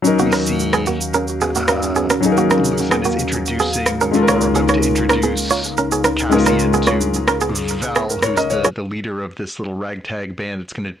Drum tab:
SH |xxxxxxxxxxxxxxxx|xxxxxxxxxxxxxxxx|xxxxxxxxxxxxxxxx|xxxxxxxxxxxxxxxx|
SD |--r--r------r--r|--r--r------r--r|--r--r------r--r|--r--r----r-r--r|